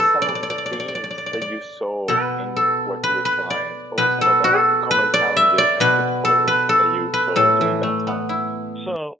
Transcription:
Already playing: F#3 E4 F#4 B4
0.00 A4
0.22 D5
0.29 D5
0.35 D5
0.43 D5
0.50 D5
0.58 D5
0.66 D5
0.73 D5
0.80 D5
0.88 D5
0.95 D5
1.04 D5
1.11 D5
1.18 D5
1.26 D5
1.33 D5
1.42 D5
2.08 B2 B4
2.56 A4
3.04 B4
3.25 B4
3.50 D5
3.98 B2 B4
4.21 A4
4.44 A4
4.91 B4
5.14 D5
5.37 E5
5.58 D5
5.80 B2 B4
6.25 A4
6.48 B4
6.69 A4
7.14 B4
7.36 A2 A4
7.61 E3
7.83 A3
8.07 B3
8.29 E4

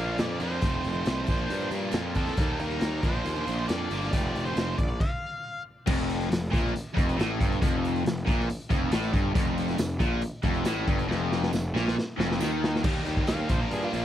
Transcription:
Already playing: A#2 F3 A#3 D4
0.00 A#1 D4 F4 F5
0.18 F2 A#2 F3 A#3 D4 F4 D5, snare, closed hi-hat
0.40 F2 A#2 F3 A#3 D4 F4 C5, closed hi-hat
0.50 A#3 D4 F4
0.62 F1 F2 C3 F3 A3 C4 F4, kick, closed hi-hat
0.84 F1, closed hi-hat
0.92 F3 A3 C4 F4
1.05 C2 F2 C3 F3 A3 C4 F4, snare, closed hi-hat
1.26 A#1 A#2 F3 A#3 D4 F4, kick, closed hi-hat
1.38 A#3 D4 F4
1.50 G2, closed hi-hat
1.60 A#3 D4 F4
1.71 G2 F3 A#3 D4 F4, closed hi-hat
1.91 F2 A#2 F3 A#3 D4 F4, snare, closed hi-hat
2.15 A#2 F3 A#3 D4 F4 A4, kick, closed hi-hat
2.26 A#3 D4 F4, snare
2.37 D#2 D#3 G3 A#3 D#4 G4, kick, closed hi-hat
2.60 D#2 A#4, closed hi-hat
2.70 A#3 D#4 G4
2.81 D#2 D#3 A#3 D#4 G4, snare, closed hi-hat
3.02 A#1 A#2 F3 A#3 D4 F4 C5, kick, closed hi-hat
3.15 D4 F4
3.25 D#2, closed hi-hat
3.36 A#3 D4 F4
3.47 A#1 F3 A#3 D4 F4, closed hi-hat
3.68 F2 A#2 F3 A#3 D4 F4 D5, snare, closed hi-hat
3.90 G1 A#2 F3 A#3 D4 F4, closed hi-hat
4.01 A#3 D4 F4, snare
4.11 F1 F2 C3 F3 A3 C4 F4 D5, kick, closed hi-hat
4.35 F1, closed hi-hat
4.45 F3 A3 C4 F4 C5
4.56 F1 F2 C3 F3 A3 C4 F4, snare, closed hi-hat
4.78 A#1 F3 A#3 D4 F4 D5, kick, closed hi-hat
4.89 A#3 D4 F4
5.00 F5, kick, crash
5.86 F1 F2, kick, crash
6.10 closed hi-hat
6.21 closed hi-hat
6.30 F1 F2, snare, closed hi-hat
6.51 A#1 A#2, kick, closed hi-hat
6.66 snare
6.73 muted distorted electric guitar stroke, muted overdriven electric guitar stroke, muted picked electric bass stroke, closed hi-hat
6.94 F1 F2, kick, closed hi-hat
7.09 closed hi-hat
7.16 A1 A2, closed hi-hat
7.21 snare
7.39 G1 G2, kick, closed hi-hat
7.52 closed hi-hat
7.61 F1 F2, kick, closed hi-hat
7.85 closed hi-hat
7.96 closed hi-hat
8.04 F1 F2, snare, closed hi-hat
8.17 closed hi-hat
8.26 A#1 A#2, kick, closed hi-hat
8.41 snare
8.48 muted distorted electric guitar stroke, muted overdriven electric guitar stroke, muted picked electric bass stroke, closed hi-hat
8.60 closed hi-hat
8.70 F1 F2, kick, closed hi-hat
8.92 A1 A2, snare, closed hi-hat
9.04 closed hi-hat
9.12 G1 G2, kick, closed hi-hat
9.34 F1 F2, kick, closed hi-hat
9.58 snare, closed hi-hat
9.68 snare, closed hi-hat
9.78 F1 F2, snare, closed hi-hat, tambourine
9.89 closed hi-hat
9.99 A#1 A#2, kick, closed hi-hat
10.22 muted distorted electric guitar stroke, muted overdriven electric guitar stroke, muted picked electric bass stroke, closed hi-hat
10.43 F1 F2, kick, closed hi-hat
10.54 closed hi-hat
10.65 A1 A2, snare, closed hi-hat, tambourine
10.88 G1 G2, kick, closed hi-hat
10.99 closed hi-hat
11.08 F1 F2, snare
11.32 snare
11.43 snare
11.52 F1 F2, snare, tambourine
11.74 A#1 A#2, snare
11.88 snare
11.96 muted overdriven electric guitar stroke, muted picked electric bass stroke, muted distorted electric guitar stroke, snare
12.19 F1 F2, snare
12.31 snare
12.40 D#2 D#3, snare, tambourine
12.64 snare
12.75 snare
12.84 D#2 D#3 G3 A#3 D#4 G4, kick, crash
13.05 D#2 D#3 A#3 D#4 G4, snare, closed hi-hat
13.17 kick
13.27 D#2 D#3 A#3 D#4 G4 F5, snare, closed hi-hat
13.39 A#3 D#4 G4
13.49 A#1 A#2 F3 A#3 D4 F4 C5, kick, closed hi-hat
13.61 A#4
13.71 G2 G#4, closed hi-hat
13.82 A#3 D4 F4
13.93 A#1 F3 A#3 D4 F4, closed hi-hat

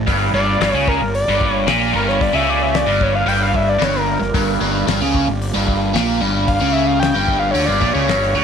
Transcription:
0.07 G1 G2 A#3 F4 G4, kick, open hi-hat
0.33 G1 G2 D5
0.60 G1 G2, snare, open hi-hat
0.70 C#2 C#3 C#5
0.88 A#4, kick
1.00 G1 G2
1.15 D5, open hi-hat
1.27 G1 G2
1.41 kick
1.51 C#5
1.66 A#1 A#2, snare, open hi-hat
1.93 G1 G2 A#4
2.08 C#5, snare
2.21 D5, kick, open hi-hat
2.33 C#2 C#3 E5
2.49 D5
2.63 E5
2.74 D5, snare, open hi-hat
2.86 G1 G2
3.01 C#5, kick
3.15 F5
3.26 G1 G2 G5, open hi-hat
3.42 F5
3.54 E5, kick
3.69 D5
3.78 G1 G2, snare, open hi-hat
3.83 C#5
3.96 A#4, snare
4.19 G1 G2, snare
4.34 G1 G2, kick, open hi-hat
4.60 G1 G2
4.87 G1 G2, snare, open hi-hat
5.00 C#2 C#3
5.15 kick
5.27 G1 G2
5.42 open hi-hat
5.54 G1 G2
5.68 kick
5.94 A#1 A#2, snare, open hi-hat
6.20 G1 G2
6.48 F5, kick, open hi-hat
6.60 C#2 C#3
6.73 E5
6.86 F5
7.00 G5, snare, open hi-hat
7.13 G1 G2 G5
7.28 kick
7.39 F5
7.51 D3 C#5
7.55 D2, open hi-hat
7.65 G1 G2 D5
7.81 A#1 A#2, kick
7.93 C#2 C#3 C#5
8.08 G1 G2, snare, open hi-hat
8.23 snare
8.33 D2 D3

